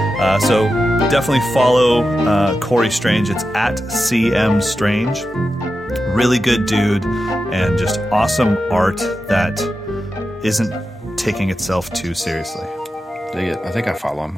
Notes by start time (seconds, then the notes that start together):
Already playing: A#4 A#5
0.13 G#1 G#2 C5 C6
0.42 F3 C4 D#4 F4 G4 G5
0.70 A#1 A#2 F4 F5
1.00 G3 A#3 D#4 G4 G5
1.28 A#1 A#2 A#4 A#5
1.58 G#3 A#3 D4 G#4
1.88 D#2 D#3 D#4 D#5
2.18 G3 A#3 D#4 G4
2.47 A#1 A#2 A#4
2.77 G3 A#3 D#4 G4
3.07 F1 F2 F4
3.36 A3 A4 F5 A5
3.65 C2 C5
3.92 A3 A4 F5 A5
4.22 C2 A#4
4.49 D4 E5 A5
4.65 A4
4.78 G1 G2 G4
5.06 D4 E5 A5
5.20 A4
5.34 F1 F2 F4
5.62 C4 A4 F5 A5
5.90 C2 C5
6.18 C4 G4 F5 A5
6.46 A1 A2 A4
6.74 C4 F5 A5
6.89 G4
7.02 A1 A2 F4
7.31 C4 F5 A5
7.45 G4
7.59 G#1 G#2 A#4
7.87 G#3 C5 D#5 G5
8.15 D#2 D#5
8.43 G#3 A#4 D#5 G5
8.71 G#1 G#2 G#4
9.00 A#3 A#4 D5 F5
9.29 G#1 G#2 D5
9.58 A#3 G#4 D5 F5
9.87 G1 G2 G4
10.16 A#3 G#4 D#5 G5
10.44 G#1 G#2 C5
10.73 C4 D#5 F5
11.03 A#1 A#2 F4
11.32 A#3 D5 F5
11.61 F1 F2
11.90 A#3 D5 F5
12.20 D#3 A#4 D#5 F5, triangle
12.49 G5
12.78 A#5
12.93 G5
13.07 F5
13.35 G2 G5
13.63 D#5
13.79 F#5
13.92 F5